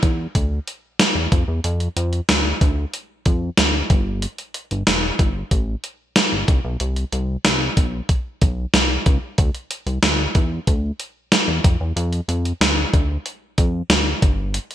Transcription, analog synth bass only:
0.03 E2
0.35 D2
1.15 E2
1.32 F2
1.48 E2
1.64 F2
1.97 F2
2.29 D2
2.61 D2
3.26 F2
3.59 D2
3.90 G1
4.71 G1
4.87 E1
5.19 G1
5.51 A1
6.32 G1
6.48 C2
6.65 B1
6.80 C2
7.12 C2
7.45 C2
7.77 B1
8.42 B1
8.74 C2
9.06 C#2
9.38 D2
9.87 C2
10.03 D2
10.35 E2
10.68 D2
11.48 E2
11.65 F2
11.80 E2
11.96 F2
12.28 F2
12.61 D2
12.94 D2
13.58 F2
13.90 D2
14.22 G1

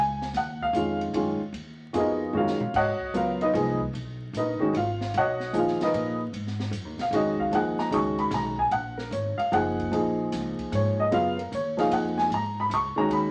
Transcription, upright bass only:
Already playing: C#2
0.34 D#2
0.73 F2
1.13 F#2
1.41 muted upright bass stroke
1.53 D#2
1.94 F2
2.33 F#2
2.59 muted upright bass stroke
2.74 G#2
3.00 muted upright bass stroke
3.14 C#2
3.54 C2
3.93 B1
4.33 A#1
4.59 muted upright bass stroke
4.73 G#1
5.14 B1
5.53 D#2
5.94 A#2
6.33 G#2
6.71 F#2
6.85 D#2
6.98 B1
7.11 F2
7.51 D#2
7.78 muted upright bass stroke
7.91 C#2
8.31 B1
8.71 A#1
9.11 G#1
9.38 muted upright bass stroke
9.52 F#1
9.91 A#1
10.33 C#2
10.59 muted upright bass stroke
10.72 G#2
11.12 F#2
11.52 D#2
11.91 F2
12.30 G#2
12.70 C#2
12.97 muted upright bass stroke
13.09 D#2

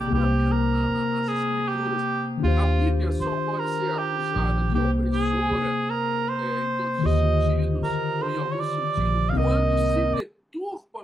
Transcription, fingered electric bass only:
0.12 C2
0.90 muted fingered electric bass stroke
2.43 D#2
3.20 muted fingered electric bass stroke
4.36 A#1
4.74 C2
5.51 muted fingered electric bass stroke
7.05 D#2
7.81 muted fingered electric bass stroke
8.97 A#1
9.36 C2
10.12 muted fingered electric bass stroke

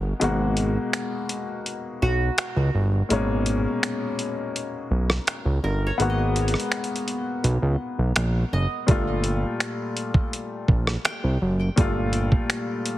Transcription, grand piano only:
Already playing: B2 G#3 A#3 F#4
0.20 B2 G#3 A#3
0.24 F#4
3.09 A#2 G#3 A#3 C#4
3.15 B2
5.98 G#3 A#3 B3
6.02 F#4
8.87 A#2 G3 A3
8.91 F4
11.76 A#2 G3 A3
11.80 F4

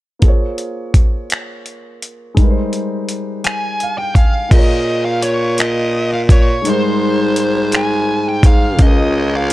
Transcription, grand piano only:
0.19 A#3 F4
0.24 G#4 C5
0.28 C#5
2.34 G#3 D#4
2.39 G3 A#4
2.44 B4
2.50 C5
3.83 F5
4.00 G5
4.18 G#5
4.49 A#3 F4
4.53 G#4 A#4
4.58 C#5
6.62 G#3 D#4
6.66 G3 A#4
6.71 C5
8.76 C#3 C#4
8.81 F4 A#4
8.85 D#5

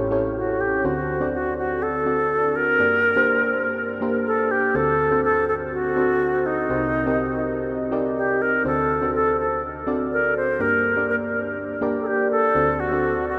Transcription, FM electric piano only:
Already playing: A1 A2 C#4 E4 G4 A4 C#5
0.11 C#4 E4 G4 A4 C#5
0.84 D2 D3 C4 D4 F#4 A4 C5
1.20 C4 D4 F#4 A4 D5
2.06 C4 D4 F#4 A4 D5
2.79 G2 A#3 D4 G4 A#4 D5
3.16 A#3 D4 G4 A#4 C5
4.01 A#3 D4 G4 A#4 C5
4.74 D2 D3 C4 D4 F#4 A4 C5
5.11 C4 D4 F#4 A4 C5
5.96 C4 D4 F#4 A4 C5
6.69 C2 C3 C4 D#4 G4 A#4 C5
7.06 C4 D#4 G4 A#4 D#5
7.91 C4 D#4 G4 A#4 D5
8.64 D2 D3 C4 D4 F#4 A4 C5
9.01 C4 D4 F#4 A4 C5
9.87 C4 D4 F#4 A4 D5
10.60 G2 A#3 D4 G4 A#4 D5
10.96 A#3 D4 G4 A#4 D5
11.81 A#3 D4 G4 A#4 D5
12.55 D2 D3 C4 D4 F#4 A4 C5
12.91 C4 D4 F#4 A4 D5

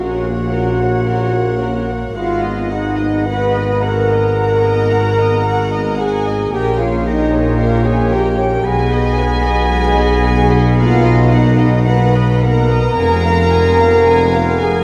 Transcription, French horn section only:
Already playing: F#4
2.15 F4
2.71 D#4
3.28 B4
3.84 A#4
6.01 G#4
6.53 G4
6.81 F4
7.08 D#4
7.60 F4
7.87 G#4
8.13 G4
8.68 G#4
10.80 F4
11.32 D#4
11.88 B4
12.42 A#4
14.61 G#4

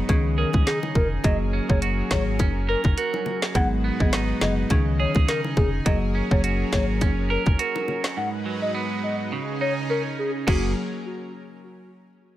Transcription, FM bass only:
0.09 C#2
0.54 C#2
0.95 F1
1.24 F#1
1.70 F#1
2.11 G#1
2.40 F#1
2.85 F#1
3.55 G#1
4.00 G#1
4.42 F#1
4.71 C#2
5.16 C#2
5.57 F1
5.86 F#1
6.31 F#1
6.73 G#1
7.01 F#1
7.47 F#1
10.48 F#1

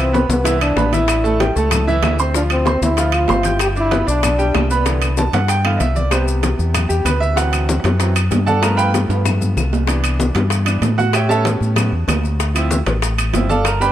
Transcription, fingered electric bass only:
Already playing: C2
0.29 C2
0.76 A1
1.56 C#2
2.02 D2
2.81 D2
3.29 G1
4.08 B1
4.55 C2
5.33 G2
5.80 C2
6.59 E2
6.90 E2
7.05 D2
7.84 F#2
8.31 G2
9.09 G2
9.56 C2
10.35 G2
10.81 A2
11.61 A2
11.92 E2
12.08 D2
12.86 A1
13.34 G1

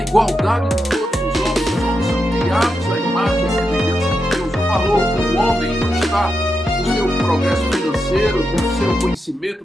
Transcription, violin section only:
0.07 F#5 F#6
0.29 D#5 D#6
0.60 C#5 C#6
0.81 C5 C6
0.92 A#4 A#5
1.13 C#5 C#6
1.35 C5 C6
1.56 A#4 A#5
1.78 A#4 A#5
1.99 C5 C6
2.31 A#4 A#5
2.52 C#5 C#6
2.62 C5 C6
2.83 A#4 A#5
3.26 C#5 C#6
3.48 F5 F6
3.69 D#5 D#6
4.00 C#5 C#6
4.21 C5 C6
4.54 D#5 D#6
4.96 F5 F6
5.18 D#5 D#6
5.39 F5 F6
5.71 D#5 D#6
5.92 F#5 F#6
6.03 F5 F6
6.24 D#5 D#6
6.67 F5 F6
6.88 F#5 F#6
7.10 D#5 D#6
7.41 C#5 C#6
7.62 C5 C6
7.73 A#4 A#5
7.94 C#5 C#6
8.16 C5 C6
8.36 A#4 A#5
8.59 A#4 A#5
8.80 C5 C6

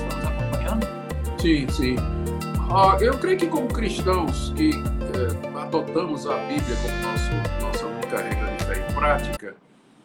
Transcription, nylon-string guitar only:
0.39 C5
0.53 D5
0.82 D5
1.11 C5
1.26 A#4
1.69 A#4
1.97 D#5
2.26 A#4
2.70 C5
2.84 D5
3.13 D5
3.41 C5
3.56 A#4
3.99 A4
4.28 D5
4.57 A4
5.01 C5
5.15 D5
5.43 D5
5.72 C5
5.87 A4
6.30 A4
6.88 D5
7.03 C5
7.32 A#4
7.60 G4
7.74 A#4
8.47 D5
8.61 D5
9.18 D5
9.34 C5

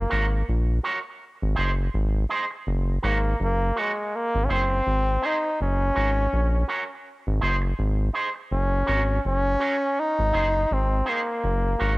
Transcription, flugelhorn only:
Already playing: A#3
3.05 A#3
3.43 A#3
3.79 G#3
4.16 A#3
4.45 C#4
4.52 C4
5.26 D#4
5.62 C#4
8.53 C#4
9.27 C#4
9.99 D#4
10.73 C4
11.09 A#3

